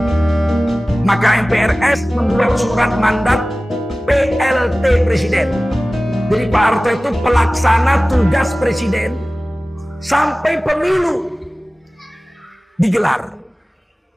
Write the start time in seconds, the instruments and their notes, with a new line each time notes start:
Already playing: sitar D#3, nylon-string guitar G3 A#3 D4, tenor saxophone G3
0.07 upright bass D#2, nylon-string guitar D#3, kick, cross-stick, snare
0.28 snare
0.47 nylon-string guitar G3 A#3 D4, snare
0.67 upright bass A#1, kick, cross-stick, snare
0.87 upright bass A#1, nylon-string guitar A#2 G3 A#3 D4, kick, snare
1.07 upright bass A#1, snare
1.28 cross-stick, snare
1.48 nylon-string guitar G3 D4 F4, kick, snare
1.68 upright bass D#2, nylon-string guitar D#3, kick, cross-stick, snare
1.88 snare
2.09 tenor saxophone C4, snare
2.28 upright bass A#1, nylon-string guitar G3 D4 F4, kick, snare
2.49 upright bass A#1, nylon-string guitar A#2, tenor saxophone D4, kick, cross-stick, snare
2.69 upright bass A#1, tenor saxophone D#4, snare
2.89 nylon-string guitar G3 F4, snare
3.09 kick, snare
3.29 upright bass G#1, nylon-string guitar G#3 D#4 F4 B4, kick, cross-stick, snare
3.49 snare
3.70 nylon-string guitar D#4 F4 B4, snare
3.90 upright bass D#2, kick, cross-stick, snare
4.10 upright bass D#2, nylon-string guitar D#3, kick, snare
4.30 upright bass D#2, nylon-string guitar D#4 F4 B4, snare
4.50 cross-stick, snare
4.70 nylon-string guitar G3 D4 F4, kick, snare
4.90 upright bass D#2, nylon-string guitar D#3, kick, cross-stick, snare
5.11 snare
5.31 tenor saxophone C4, snare
5.51 upright bass A#1, nylon-string guitar G3 D4 F4, kick, snare
5.70 upright bass A#1, nylon-string guitar A#2, tenor saxophone D4, kick, cross-stick, snare
5.91 upright bass A#1, tenor saxophone D#4, snare
6.12 nylon-string guitar G3 F4, snare
6.32 kick, snare
6.52 upright bass G#1, nylon-string guitar G#3 D#4 F4 B4, kick, cross-stick, snare
6.72 snare
6.92 snare
7.12 upright bass D#2, nylon-string guitar D#4 F4 B4, kick, cross-stick, snare
7.32 upright bass D#2, nylon-string guitar D#3, kick, snare
7.52 upright bass D#2, nylon-string guitar D#4 F4 B4, snare
7.73 cross-stick, snare
7.93 nylon-string guitar G3 D4 F4, kick, snare
8.08 nylon-string guitar D#3
8.13 upright bass D#2, sitar G3, nylon-string guitar G3, kick, crash
8.19 nylon-string guitar D4
8.23 nylon-string guitar F4